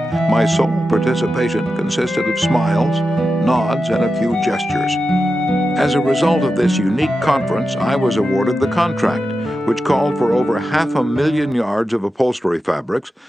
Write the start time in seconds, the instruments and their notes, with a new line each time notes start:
Already playing: nylon-string guitar D#3, recorder D#5
0.12 nylon-string guitar E3, recorder E5
0.52 nylon-string guitar G3
0.90 nylon-string guitar G3 B3, recorder B4
1.27 nylon-string guitar B3
1.65 nylon-string guitar G3 B3
2.03 nylon-string guitar G3, recorder C5
2.42 nylon-string guitar E3, recorder D5
2.79 nylon-string guitar G3
3.17 nylon-string guitar G3 B3
3.54 nylon-string guitar B3, recorder F#5
3.59 recorder E5
3.92 nylon-string guitar G3 B3
4.30 nylon-string guitar G3, recorder F#5
4.51 recorder G5
4.69 nylon-string guitar D3, recorder F#5
5.09 nylon-string guitar F#3
5.47 nylon-string guitar F#3 B3
5.84 nylon-string guitar B3
6.04 recorder E5
6.23 nylon-string guitar F#3 B3, recorder D#5
6.27 recorder D5
6.62 nylon-string guitar F#3
7.00 nylon-string guitar C3, recorder E5 F#5
7.20 recorder C#5
7.25 recorder C5
7.41 nylon-string guitar G3, recorder D5
7.79 nylon-string guitar G3 C4, recorder E5
8.01 recorder D5
8.19 nylon-string guitar C4, recorder C5
8.61 nylon-string guitar A2, recorder B4
9.03 nylon-string guitar A3 C4
9.45 nylon-string guitar D3, recorder A4
9.89 nylon-string guitar G3
10.31 nylon-string guitar G3 D4
10.73 nylon-string guitar D4
11.16 nylon-string guitar D3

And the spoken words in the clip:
My sole participation consisted of smiles, nods, and a few gestures. As a result of this unique conference, I was awarded the contract, which called for over half a million yards of upholstery fabrics